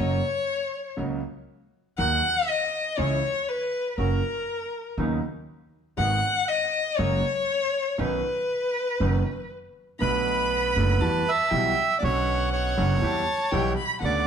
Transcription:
Already playing: F#3 C#5
0.00 F#1 F#2 C#3 A#3 F#4
0.97 C#2 C#3 F#3 A#3 F#4
1.98 D#2 D#3 F#3 A#3 D#4 F#4 A#4 F#5
2.48 D#5
2.97 C#2 C#3 E3 G#3 C#4 E4 G#4 C#5
3.49 B4
3.98 F#1 F#2 C#3 F#3 A#3 C#4 F#4 A#4
4.98 D#2 C#3 D#3 F#3 B3 C#4 D#4 B4
5.97 G#1 G#2 D#3 G#3 B3 F#4 G#4 F#5
6.48 D#5
6.97 F#1 F#2 C#3 F#3 G#3 A#3 F#4 G#4 C#5
7.98 B1 B2 D#3 B3 C#4 D#4 F#4 B4
9.00 F#1 F#2 D#3 B3 C#4 D#4 F#4 B4
9.99 B1 B2 D3 A3 B3 D4 A4 B4 B5
10.03 F#4
10.76 F#1 F#2 D3 A3 B3 D4 F#4 A4
11.00 E2 E3 G3 B3 E4 F#4 A5
11.29 E5
11.49 B1 B2 E3 G3 B3 E4 F#4 G5
11.98 B1 D3 B3 C#4 B4 D5 F#5
12.03 B1 B2 C#4 F#4 C#5
12.53 C#5
12.76 F#1 F#2 D3 B3 C#4 D4 F#4 B4
13.01 E2 E3 G3 B3 E4 G4 B4 A5
13.51 B1 B2 E3 G3 B3 E4 G4 B4 G5
13.77 B5
14.00 D2 C#3 D3 B3 B4 F#5
14.04 F#4 D5

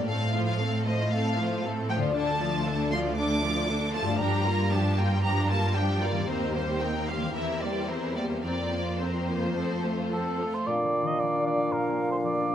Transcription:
Already playing: A2 A3
0.00 C4 F4
0.08 A2 A3 C4 A4 F5
0.34 F3 A3 F4 C5
0.46 F5
0.59 A3 C4 A4
0.85 F3 A3 F4 C5 D#5
1.12 A3 C4 A4 F5
1.38 F3 A3 F4 C5
1.63 A3 C4 A4
1.89 F3 A3 F4 C5 G5
1.96 D3
2.01 A3
2.05 D4
2.10 F4
2.15 D2 D3 D4 A4 A5
2.40 F3 A3 F4 D5
2.66 D3 D4 A4
2.91 F3 A3 F4 D5 C6
3.17 D3 D4 A4 D6
3.43 F3 A3 F4 D5
3.68 D3 D4 A4
3.94 F3 A3 F4 D5 A5
4.02 G2
4.06 G3
4.11 D4
4.15 F4
4.19 G2 F3 D4 G4 A#5
4.45 G3 A#3 F4 A#4
4.71 F3 D4 G4 A5
4.97 G3 A#3 F4 A#4 G5
5.23 F3 D4 G4 A#5
5.48 G3 A#3 F4 A#4 A5
5.75 F3 D4 G4 G5
6.01 G3 A#3 F4 A#4 D5
6.11 D#3
6.15 A#3
6.20 C4
6.24 D#4 G4
6.28 D#2 A#3 C4 A#4 C5
6.54 G3 A#3 G4 C5
6.81 A#3 C4 D#4 A#4 G5
7.07 G3 A#3 G4 C5 F5
7.17 E3
7.21 A#3
7.26 C4
7.30 G4
7.34 E2 E3 C4 E4 A#4 E5
7.61 G3 A#3 G4 C5 D5
7.88 E3 C4 E4 A#4 C5
8.15 G3 A#3 G4 C5 D5
8.25 F3
8.29 A#3
8.34 C4
8.38 F4
8.43 F2 C4 A#4 D5
8.72 A#3 F4 C5
9.00 C4 A#4 C5
9.29 A#3 F4 C5
9.38 F3
9.42 A3
9.47 C4
9.51 F4
9.56 F3 C4 A4 C5
9.84 A3 F4 A4
10.12 F3 C4 A4 C5
10.40 A3 F4 A4
10.54 C5
10.66 A#2 D4 D5 F5
10.84 F3
11.02 D#3
11.07 D#5
11.19 F3 D5
11.36 D4
11.46 D5
11.54 F3
11.72 A#2 A#4
11.89 A#3
12.07 A3
12.12 C5
12.24 F3 D5
12.41 D4

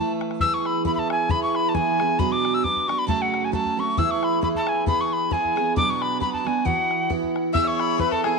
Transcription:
Already playing: E3 A3 A5
0.00 E4 B4
0.21 bodhran
0.31 bodhran
0.40 E3 B3 E4 G#4 E6, bodhran
0.54 C#6
0.65 B5, bodhran
0.85 E3 B3 E4 G#4 B5, bodhran
0.95 B5, bodhran
0.99 A5
1.10 G#5, bodhran
1.29 E3 B3 E4 G#4 B5, bodhran
1.43 C#6
1.55 B5, bodhran
1.69 A5
1.74 E3 B3 E4 G#4 G#5, bodhran
1.99 B3 E4 G#4, bodhran
2.19 B2 F#3 B3 D4 F#4 B5, bodhran
2.32 D6
2.45 bodhran
2.54 E6
2.64 F#3 B3 D4 F#4 D6, bodhran
2.76 bodhran
2.88 B3 D4 F#4 C#6, bodhran
2.98 B5
3.07 F#2 C#3 F#3 A3 C#4 F#4 A5, bodhran
3.22 F#5
3.34 bodhran
3.44 G#5
3.52 F#3 A3 C#4 F#4 A5, bodhran
3.65 bodhran
3.77 F#3 A3 C#4 F#4 C#6
3.97 E3 B3 E4 G#4 E6, bodhran
4.11 C#6
4.23 B5, bodhran
4.41 E3 B3 E4 G#4 B5, bodhran
4.55 A5, bodhran
4.67 G#5, bodhran
4.86 E3 B3 E4 G#4 B5, bodhran
5.01 C#6
5.13 B5
5.31 E3 B3 E4 G#4 G#5, bodhran
5.45 bodhran
5.56 B3 E4 G#4, bodhran
5.76 B2 F#3 B3 D4 F#4 D6, bodhran
5.90 C#6
6.01 B5, bodhran
6.20 F#3 B3 D4 F#4 B5, bodhran
6.33 A5, bodhran
6.45 B3 D4 F#4 G#5, bodhran
6.65 E3 B3 E4 F#4 F#5, bodhran
6.91 bodhran
7.10 E3 B3 E4 F#4, bodhran
7.23 bodhran
7.36 bodhran
7.53 E3 B3 E4 G#4 E5 E6, bodhran
7.66 C#5 C#6
7.79 B5, bodhran
7.98 E3 B3 E4 G#4 B4 B5, bodhran
8.11 A4 A5, bodhran
8.24 B3 E4 G#4 G#5, bodhran

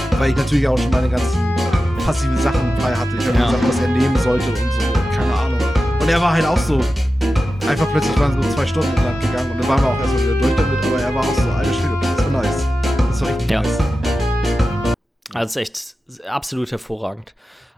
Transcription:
Already playing: E4
0.12 C2 F4, kick, cross-stick, closed hi-hat
0.36 G#1 G#3 C#4 F4, closed hi-hat
0.52 A#1, closed hi-hat
0.77 A#3 C#4 F4, closed hi-hat
0.92 C2, kick, cross-stick, closed hi-hat
1.17 C#2 A#3 C#4 F4 G4, closed hi-hat
1.33 F2 G#4, closed hi-hat
1.56 A#3 C#4 F4, closed hi-hat
1.66 cross-stick
1.73 E2 F4, kick, cross-stick, closed hi-hat
1.98 A#1 A#3 C#4 F4, closed hi-hat
2.13 C2 E4, closed hi-hat
2.36 G3 C4 E4, closed hi-hat
2.54 A#1, kick, cross-stick, closed hi-hat
2.78 G#1 G3 C4 E4, closed hi-hat
2.94 G1, closed hi-hat
3.17 G3 C4 E4, closed hi-hat
3.28 cross-stick
3.34 A#1 G4, kick, snare
3.49 snare
3.59 G1 G3 C4 E4, snare
3.75 F1 G#4, closed hi-hat
3.99 G#3 C4 F4, closed hi-hat
4.15 G#1 A#4, kick, cross-stick, closed hi-hat
4.38 G#1 G#3 C4 F4, closed hi-hat
4.55 C2 C5, closed hi-hat
4.80 G#3 C4 F4, closed hi-hat
4.95 F1 G#4, kick, cross-stick, closed hi-hat
5.19 C2 G#3 C4 F4, open hi-hat
5.35 C#2 A#4, closed hi-hat
5.59 G#3 C#4 F4, closed hi-hat
5.75 C2 G#4, kick, cross-stick, closed hi-hat
6.00 A#1 G#3 C#4 F4, closed hi-hat
6.16 G#1 F4, closed hi-hat
6.40 G#3 C#4 F4, closed hi-hat
6.56 A#1, kick, cross-stick, closed hi-hat
6.79 A#1 G#3 C#4 F4, closed hi-hat
6.96 C2, closed hi-hat
7.21 G3 A#3 E4, closed hi-hat
7.36 G1, kick, cross-stick, closed hi-hat
7.61 G3 A#3 E4 G4, closed hi-hat
7.76 G1 G#4, closed hi-hat
8.02 G3 A#3 E4, closed hi-hat
8.09 cross-stick
8.16 A#1 F4, kick, cross-stick, closed hi-hat
8.41 G1 G3 A#3 E4, closed hi-hat
8.56 F1 E4, closed hi-hat
8.81 G#3 C4 F4, closed hi-hat
8.97 G1, kick, cross-stick, closed hi-hat
9.21 G#1 G#3 C4 F4, closed hi-hat
9.37 F1, closed hi-hat
9.62 G#3 C4 F4 G#4, closed hi-hat
9.68 A#4
9.74 G#1 G#4, kick, cross-stick, closed hi-hat
10.02 A#1 G#3 C4 F4 G4, open hi-hat
10.17 C2, closed hi-hat
10.42 G3 C4 E4 G4 C5, closed hi-hat
10.58 G1, kick, cross-stick, closed hi-hat
10.82 G3 C4 E4 G4 C5, closed hi-hat
10.98 G1 G#4, closed hi-hat
11.22 G3 C4 E4 G4 G#4 C5, closed hi-hat
11.37 A#1 F4, kick, cross-stick, closed hi-hat
11.63 G1 G3 C4 E4 G4 C5, closed hi-hat
11.77 F1 F4, closed hi-hat
12.02 G#3 C4 F4 G#4 C5, closed hi-hat
12.18 G1 E4, kick, cross-stick, closed hi-hat
12.43 G#1 G#3 C4 E4 F4 G#4 C5, closed hi-hat
12.58 C2 F4, closed hi-hat
12.83 G#3 C4 E4 F4 G#4 C5, closed hi-hat
12.99 A#1 F4, kick, cross-stick, closed hi-hat
13.23 G#1 G#3 C4 F4 G#4 C5, closed hi-hat
13.39 A#1, closed hi-hat
13.64 A#3 D4 F4 A#4 D5, closed hi-hat
13.79 D2, kick, cross-stick, closed hi-hat
14.03 C2 A#3 D4 F4 G4 A#4 D5, closed hi-hat
14.19 A#1 G#4, closed hi-hat
14.43 A#3 D4 F4 A#4 D5, closed hi-hat
14.59 G#1 F4, kick, cross-stick, closed hi-hat
14.83 A#1 A#3 D4 F4 A#4 D5, closed hi-hat

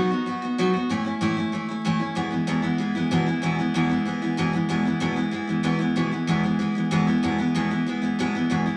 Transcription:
Already playing: B2 F#3 B3 D#4
0.11 B3 D#4 F#4
0.26 F#3 B3 D#4 F#4
0.42 B3 D#4 F#4
0.58 B2 F#3 B3 D#4 F#4
0.73 B3 D#4 F#4
0.89 A2 E3 A3 C#4 E4
1.04 A3 C#4 E4
1.21 A2 E3 A3 C#4 E4
1.37 A3 C#4 E4
1.52 E3 A3 C#4 E4
1.68 A3 C#4 E4
1.85 A2 E3 A3 C#4 E4
2.00 A3 C#4 E4
2.15 E2 B2 E3 G#3 B3 E4
2.31 E3 G#3 B3 E4
2.47 E2 B2 E3 G#3 B3 E4
2.62 E3 G#3 B3 E4
2.78 E3 G#3 B3 E4
2.95 E3 G#3 B3 E4
3.11 E2 B2 E3 G#3 B3 E4
3.26 E3 G#3 B3 E4
3.42 E2 B2 E3 G#3 B3 E4
3.59 E3 G#3 B3 E4
3.74 E2 B2 E3 G#3 B3 E4
3.89 E3 G#3 B3 E4
4.05 E3 G#3 B3 E4
4.22 E3 G#3 B3 E4
4.37 E2 B2 E3 G#3 B3 E4
4.53 E3 G#3 B3 E4
4.69 E2 B2 E3 G#3 B3 E4
4.85 E3 G#3 B3 E4
5.00 E2 B2 E3 G#3 B3 E4
5.16 E3 G#3 B3 E4
5.31 E3 G#3 B3 E4
5.47 E3 G#3 B3 E4
5.63 E2 B2 E3 G#3 B3 E4
5.79 E3 G#3 B3 E4
5.96 E2 B2 E3 G#3 B3 E4
6.11 E3 G#3 B3 E4
6.27 E2 B2 E3 G#3 B3 E4
6.43 E3 G#3 B3 E4
6.59 E3 G#3 B3 E4
6.75 E3 G#3 B3 E4
6.91 E2 B2 E3 G#3 B3 E4
7.07 E3 G#3 B3 E4
7.23 E2 B2 E3 G#3 B3 E4
7.38 E3 G#3 B3 E4
7.55 E2 B2 E3 G#3 B3 E4
7.70 E3 G#3 B3 E4
7.86 E3 G#3 B3 E4
8.02 E3 G#3 B3 E4
8.19 E2 B2 E3 G#3 B3 E4
8.35 E3 G#3 B3 E4
8.50 E2 B2 E3 G#3 B3 E4
8.66 E3 G#3 B3 E4

